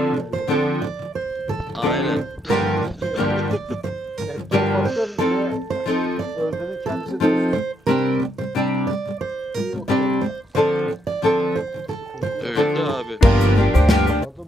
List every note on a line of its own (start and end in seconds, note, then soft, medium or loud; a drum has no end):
0.00 0.13 D3 medium
0.00 0.15 F3 medium
0.00 0.15 C4 medium
0.00 0.15 D4 medium
0.00 0.13 A4 medium
0.00 0.16 A4 medium
0.14 0.31 D3 medium
0.14 0.35 F3 medium
0.32 0.46 D3 soft
0.32 0.47 F3 medium
0.32 0.48 C5 medium
0.47 0.80 D3 medium
0.47 0.82 F3 medium
0.47 0.82 C4 medium
0.47 0.82 D4 medium
0.47 0.83 A4 medium
0.82 0.98 D3 medium
0.82 1.01 F3 medium
0.82 1.14 D5 medium
0.99 1.26 D3 soft
0.99 1.28 F3 soft
1.15 1.47 C5 medium
1.48 1.65 D3 soft
1.48 1.68 F3 medium
1.48 1.67 A4 medium
1.67 1.81 D3 soft
1.67 1.81 F3 soft
1.82 2.15 D3 medium
1.82 2.16 F3 medium
1.82 2.17 C4 medium
1.82 2.17 D4 medium
1.82 2.17 A4 medium
2.16 2.44 D3 medium
2.16 2.45 F3 medium
2.16 2.34 C5 medium
2.49 2.81 G2 medium
2.49 2.83 D3 medium
2.49 2.83 F3 medium
2.49 2.84 A#3 medium
2.49 2.84 D4 medium
2.49 2.84 G4 medium
2.49 2.82 A#4 medium
2.83 3.00 G2 medium
2.83 3.01 D3 medium
2.83 3.03 F3 medium
3.01 3.15 G2 soft
3.01 3.16 D3 soft
3.01 3.16 F3 soft
3.01 3.16 C5 medium
3.16 3.49 G2 medium
3.16 3.50 D3 medium
3.16 3.51 F3 medium
3.16 3.51 A#3 medium
3.16 3.51 D4 medium
3.16 3.51 G4 medium
3.50 3.67 G2 medium
3.50 3.69 D3 medium
3.50 3.70 F3 medium
3.50 3.83 D5 medium
3.69 3.82 G2 soft
3.69 3.84 D3 soft
3.69 3.85 F3 soft
3.83 4.11 G2 medium
3.83 4.12 D3 medium
3.83 4.13 F3 medium
3.83 4.18 C5 medium
4.18 4.35 G2 soft
4.18 4.37 D3 medium
4.18 4.38 F3 medium
4.18 4.35 A#4 medium
4.36 4.51 G2 soft
4.36 4.51 D3 soft
4.36 4.51 F3 medium
4.51 4.85 G2 medium
4.51 4.85 D3 medium
4.51 4.84 F3 medium
4.51 4.86 A#3 medium
4.51 4.86 D4 medium
4.51 4.86 G4 medium
4.51 4.69 D5 medium
4.85 5.13 F3 soft
4.85 5.14 C4 medium
4.85 5.03 C5 medium
5.18 5.50 F3 medium
5.18 5.52 C4 medium
5.18 5.53 D#4 medium
5.18 5.50 A4 medium
5.18 5.53 A4 medium
5.51 5.69 F3 medium
5.51 5.72 C4 medium
5.70 5.84 F3 soft
5.70 5.85 C4 medium
5.70 5.85 C5 medium
5.86 6.18 F3 medium
5.86 6.20 C4 medium
5.86 6.20 D#4 medium
5.86 6.20 A4 medium
6.19 6.37 F3 medium
6.19 6.39 C4 medium
6.19 6.51 D5 medium
6.38 6.64 F3 soft
6.38 6.65 C4 soft
6.53 6.85 C5 medium
6.86 7.05 F3 medium
6.86 7.06 C4 medium
6.86 7.04 A4 medium
7.06 7.19 F3 soft
7.06 7.20 C4 medium
7.20 7.53 F3 medium
7.20 7.54 C4 medium
7.20 7.54 D#4 medium
7.20 7.55 A4 medium
7.53 7.81 C3 medium
7.53 7.82 G3 medium
7.53 7.71 C5 medium
7.87 8.18 C3 medium
7.87 8.21 G3 medium
7.87 8.21 C4 medium
7.87 8.21 D4 medium
7.87 8.21 G4 medium
7.87 8.19 A#4 medium
8.20 8.38 C3 medium
8.20 8.40 G3 medium
8.38 8.53 C3 soft
8.38 8.54 G3 soft
8.38 8.53 C5 medium
8.55 8.86 C3 medium
8.55 8.88 G3 medium
8.55 8.88 C4 medium
8.55 8.88 D4 medium
8.55 8.89 G4 medium
8.87 9.04 C3 soft
8.87 9.07 G3 medium
8.87 9.19 D5 medium
9.05 9.32 C3 soft
9.05 9.33 G3 soft
9.21 9.54 C5 medium
9.54 9.71 C3 soft
9.54 9.74 G3 medium
9.54 9.72 A#4 medium
9.73 9.87 C3 soft
9.73 9.87 G3 soft
9.88 10.20 C3 medium
9.88 10.22 G3 medium
9.88 10.22 C4 medium
9.88 10.22 D4 medium
9.88 10.22 G4 medium
9.88 10.05 D5 medium
10.21 10.49 C3 medium
10.21 10.50 G3 medium
10.21 10.39 C5 medium
10.55 10.87 D3 medium
10.55 10.89 F3 medium
10.55 10.89 C4 medium
10.55 10.89 D4 medium
10.55 10.90 A4 medium
10.55 10.87 C5 medium
10.88 11.06 D3 medium
10.88 11.08 F3 medium
11.07 11.21 D3 soft
11.07 11.21 F3 soft
11.07 11.21 D5 medium
11.22 11.54 D3 medium
11.22 11.56 F3 medium
11.22 11.56 C4 medium
11.22 11.56 D4 medium
11.22 11.57 A4 medium
11.55 11.73 D3 medium
11.55 11.75 F3 medium
11.55 11.87 C5 medium
11.74 11.87 D3 soft
11.74 11.90 F3 soft
11.88 12.16 D3 soft
11.88 12.18 F3 medium
11.88 12.21 A4 medium
12.21 12.39 D3 soft
12.21 12.42 F3 medium
12.21 12.40 C5 medium
12.40 12.54 D3 soft
12.40 12.54 F3 medium
12.55 12.87 D3 medium
12.55 12.89 F3 medium
12.55 12.90 C4 medium
12.55 12.90 D4 medium
12.55 12.90 A4 medium
12.88 13.16 D3 soft
12.88 13.18 F3 medium
12.88 13.07 A4 medium
13.21 13.65 G1 loud
13.21 13.56 G2 medium
13.21 13.56 D3 medium
13.21 13.54 F3 medium
13.21 13.55 A#3 medium
13.21 14.26 D4 medium
13.21 13.56 D4 medium
13.21 14.26 G4 medium
13.21 13.57 G4 loud
13.21 13.54 A#4 loud
13.21 14.26 A#4 medium
13.21 kick loud
13.21 crash medium
13.25 14.26 F5 medium
13.41 shaker medium
13.55 13.74 F3 medium
13.55 13.75 A#3 medium
13.55 13.74 D4 medium
13.55 13.73 G4 medium
13.74 14.26 D2 medium
13.74 13.88 F3 soft
13.74 13.88 A#3 soft
13.74 13.89 D4 medium
13.74 13.89 G4 medium
13.74 13.89 C5 medium
13.74 shaker soft
13.89 14.07 G2 medium
13.89 14.08 D3 medium
13.89 14.08 F3 medium
13.89 14.08 A#3 medium
13.89 14.07 D4 medium
13.89 14.06 G4 medium
13.89 snare loud
13.89 shaker medium
14.07 14.21 F3 medium
14.07 14.22 A#3 medium
14.07 14.23 D4 medium
14.07 14.22 G4 medium
14.07 shaker soft
14.22 14.26 F3 medium